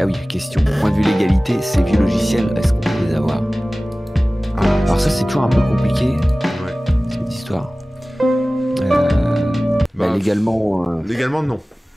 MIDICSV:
0, 0, Header, 1, 4, 480
1, 0, Start_track
1, 0, Tempo, 895522
1, 1038, Time_signature, 4, 2, 24, 8
1, 5282, End_track
2, 0, Start_track
2, 0, Title_t, "Synth keys"
2, 0, Program_c, 0, 88
2, 0, Control_c, 0, 64, 127
2, 0, Note_on_c, 0, 48, 69
2, 0, Note_on_c, 0, 58, 61
2, 0, Note_on_c, 0, 74, 63
2, 0, Note_on_c, 0, 75, 79
2, 305, Note_off_c, 0, 74, 0
2, 313, Note_off_c, 0, 75, 0
2, 461, Note_on_c, 0, 81, 59
2, 464, Note_on_c, 0, 72, 52
2, 555, Note_off_c, 0, 81, 0
2, 557, Note_off_c, 0, 72, 0
2, 568, Note_on_c, 0, 79, 66
2, 571, Note_on_c, 0, 70, 58
2, 792, Note_off_c, 0, 79, 0
2, 793, Note_off_c, 0, 70, 0
2, 807, Note_on_c, 0, 75, 66
2, 809, Note_on_c, 0, 67, 58
2, 934, Note_off_c, 0, 75, 0
2, 935, Note_off_c, 0, 67, 0
2, 945, Note_on_c, 0, 74, 60
2, 948, Note_on_c, 0, 65, 54
2, 1007, Note_off_c, 0, 48, 0
2, 1015, Note_off_c, 0, 58, 0
2, 1021, Note_on_c, 0, 58, 67
2, 1037, Note_on_c, 0, 57, 66
2, 1045, Control_c, 0, 64, 0
2, 1055, Note_on_c, 0, 72, 67
2, 1066, Note_off_c, 0, 74, 0
2, 1072, Note_on_c, 0, 74, 77
2, 1150, Control_c, 0, 64, 127
2, 1171, Note_off_c, 0, 65, 0
2, 2448, Note_off_c, 0, 58, 0
2, 2456, Note_off_c, 0, 57, 0
2, 2465, Note_off_c, 0, 72, 0
2, 2471, Note_on_c, 0, 55, 72
2, 2474, Note_off_c, 0, 74, 0
2, 2480, Note_on_c, 0, 65, 65
2, 2485, Control_c, 0, 64, 0
2, 2488, Note_on_c, 0, 71, 66
2, 2496, Note_on_c, 0, 75, 76
2, 2565, Control_c, 0, 64, 127
2, 2932, Note_on_c, 0, 48, 64
2, 2952, Note_on_c, 0, 58, 64
2, 2955, Note_off_c, 0, 55, 0
2, 2959, Note_off_c, 0, 65, 0
2, 2963, Note_off_c, 0, 71, 0
2, 2964, Control_c, 0, 64, 0
2, 2967, Note_off_c, 0, 75, 0
2, 2969, Note_on_c, 0, 74, 66
2, 2985, Note_on_c, 0, 75, 77
2, 3055, Control_c, 0, 64, 127
2, 4395, Note_on_c, 0, 72, 86
2, 4408, Note_on_c, 0, 60, 74
2, 4760, Note_off_c, 0, 60, 0
2, 4767, Note_off_c, 0, 74, 0
2, 4773, Note_on_c, 0, 74, 97
2, 4785, Note_on_c, 0, 62, 71
2, 4786, Note_off_c, 0, 72, 0
2, 4844, Note_off_c, 0, 48, 0
2, 4854, Note_off_c, 0, 58, 0
2, 4870, Note_off_c, 0, 75, 0
2, 4885, Note_off_c, 0, 62, 0
2, 4885, Control_c, 0, 64, 0
2, 4885, Note_on_c, 0, 57, 52
2, 4888, Note_on_c, 0, 60, 48
2, 4892, Note_on_c, 0, 62, 62
2, 4985, Control_c, 0, 64, 127
2, 5215, Note_off_c, 0, 57, 0
2, 5217, Note_off_c, 0, 60, 0
2, 5219, Note_off_c, 0, 62, 0
2, 5282, Note_off_c, 0, 74, 0
2, 5282, End_track
3, 0, Start_track
3, 0, Title_t, "Upright bass"
3, 0, Program_c, 1, 32
3, 0, Note_on_c, 1, 34, 82
3, 68, Note_off_c, 1, 34, 0
3, 308, Note_on_c, 1, 38, 85
3, 536, Note_off_c, 1, 38, 0
3, 936, Note_on_c, 1, 33, 75
3, 1031, Note_off_c, 1, 33, 0
3, 1041, Note_on_c, 1, 34, 98
3, 1397, Note_off_c, 1, 34, 0
3, 1418, Note_on_c, 1, 33, 81
3, 2217, Note_off_c, 1, 33, 0
3, 2230, Note_on_c, 1, 33, 82
3, 2458, Note_off_c, 1, 33, 0
3, 2478, Note_on_c, 1, 31, 100
3, 2702, Note_off_c, 1, 31, 0
3, 2720, Note_on_c, 1, 35, 84
3, 2943, Note_off_c, 1, 35, 0
3, 2962, Note_on_c, 1, 36, 105
3, 3184, Note_off_c, 1, 36, 0
3, 3201, Note_on_c, 1, 39, 90
3, 3329, Note_off_c, 1, 39, 0
3, 3691, Note_on_c, 1, 34, 76
3, 3909, Note_off_c, 1, 34, 0
3, 4882, Note_on_c, 1, 34, 107
3, 5237, Note_off_c, 1, 34, 0
3, 5259, Note_on_c, 1, 33, 79
3, 5282, Note_off_c, 1, 33, 0
3, 5282, End_track
4, 0, Start_track
4, 0, Title_t, "Drums"
4, 74, Note_on_c, 9, 42, 72
4, 128, Note_off_c, 9, 42, 0
4, 307, Note_on_c, 9, 36, 90
4, 313, Note_on_c, 9, 42, 67
4, 361, Note_off_c, 9, 36, 0
4, 366, Note_off_c, 9, 42, 0
4, 457, Note_on_c, 9, 42, 47
4, 511, Note_off_c, 9, 42, 0
4, 553, Note_on_c, 9, 42, 84
4, 566, Note_on_c, 9, 38, 118
4, 607, Note_off_c, 9, 42, 0
4, 619, Note_off_c, 9, 38, 0
4, 691, Note_on_c, 9, 42, 36
4, 696, Note_on_c, 9, 36, 96
4, 744, Note_off_c, 9, 42, 0
4, 750, Note_off_c, 9, 36, 0
4, 798, Note_on_c, 9, 42, 61
4, 852, Note_off_c, 9, 42, 0
4, 929, Note_on_c, 9, 42, 43
4, 934, Note_on_c, 9, 36, 77
4, 983, Note_off_c, 9, 42, 0
4, 987, Note_off_c, 9, 36, 0
4, 1036, Note_on_c, 9, 42, 75
4, 1039, Note_on_c, 9, 36, 99
4, 1089, Note_off_c, 9, 42, 0
4, 1092, Note_off_c, 9, 36, 0
4, 1177, Note_on_c, 9, 42, 34
4, 1230, Note_off_c, 9, 42, 0
4, 1275, Note_on_c, 9, 42, 68
4, 1329, Note_off_c, 9, 42, 0
4, 1414, Note_on_c, 9, 42, 46
4, 1417, Note_on_c, 9, 36, 97
4, 1467, Note_off_c, 9, 42, 0
4, 1470, Note_off_c, 9, 36, 0
4, 1514, Note_on_c, 9, 42, 83
4, 1533, Note_on_c, 9, 38, 106
4, 1568, Note_off_c, 9, 42, 0
4, 1586, Note_off_c, 9, 38, 0
4, 1760, Note_on_c, 9, 42, 67
4, 1814, Note_off_c, 9, 42, 0
4, 1890, Note_on_c, 9, 42, 46
4, 1944, Note_off_c, 9, 42, 0
4, 1996, Note_on_c, 9, 42, 77
4, 2050, Note_off_c, 9, 42, 0
4, 2228, Note_on_c, 9, 36, 91
4, 2233, Note_on_c, 9, 42, 65
4, 2282, Note_off_c, 9, 36, 0
4, 2286, Note_off_c, 9, 42, 0
4, 2377, Note_on_c, 9, 42, 46
4, 2431, Note_off_c, 9, 42, 0
4, 2477, Note_on_c, 9, 42, 77
4, 2490, Note_on_c, 9, 38, 106
4, 2530, Note_off_c, 9, 42, 0
4, 2543, Note_off_c, 9, 38, 0
4, 2614, Note_on_c, 9, 42, 33
4, 2667, Note_off_c, 9, 42, 0
4, 2720, Note_on_c, 9, 42, 63
4, 2773, Note_off_c, 9, 42, 0
4, 2852, Note_on_c, 9, 42, 45
4, 2906, Note_off_c, 9, 42, 0
4, 2956, Note_on_c, 9, 42, 80
4, 2960, Note_on_c, 9, 36, 91
4, 3009, Note_off_c, 9, 42, 0
4, 3014, Note_off_c, 9, 36, 0
4, 3099, Note_on_c, 9, 42, 31
4, 3153, Note_off_c, 9, 42, 0
4, 3198, Note_on_c, 9, 42, 69
4, 3251, Note_off_c, 9, 42, 0
4, 3335, Note_on_c, 9, 42, 45
4, 3338, Note_on_c, 9, 36, 90
4, 3389, Note_off_c, 9, 42, 0
4, 3392, Note_off_c, 9, 36, 0
4, 3434, Note_on_c, 9, 42, 78
4, 3452, Note_on_c, 9, 38, 102
4, 3488, Note_off_c, 9, 42, 0
4, 3506, Note_off_c, 9, 38, 0
4, 3579, Note_on_c, 9, 42, 34
4, 3632, Note_off_c, 9, 42, 0
4, 3679, Note_on_c, 9, 42, 67
4, 3690, Note_on_c, 9, 36, 93
4, 3732, Note_off_c, 9, 42, 0
4, 3743, Note_off_c, 9, 36, 0
4, 3812, Note_on_c, 9, 42, 48
4, 3866, Note_off_c, 9, 42, 0
4, 4877, Note_on_c, 9, 42, 83
4, 4881, Note_on_c, 9, 36, 101
4, 4930, Note_off_c, 9, 42, 0
4, 4934, Note_off_c, 9, 36, 0
4, 5017, Note_on_c, 9, 42, 34
4, 5071, Note_off_c, 9, 42, 0
4, 5115, Note_on_c, 9, 42, 69
4, 5168, Note_off_c, 9, 42, 0
4, 5251, Note_on_c, 9, 42, 45
4, 5258, Note_on_c, 9, 36, 97
4, 5282, Note_off_c, 9, 36, 0
4, 5282, Note_off_c, 9, 42, 0
4, 5282, End_track
0, 0, End_of_file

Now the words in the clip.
Ah oui, question. Point de vue légalité, ces vieux logiciels, est-ce qu'on peut les avoir? Ah, Alors, ça, c'est toujours un peu compliqué, Ouais. cette histoire. Euh, Bah, bah, légalement, euh, Légalement, non.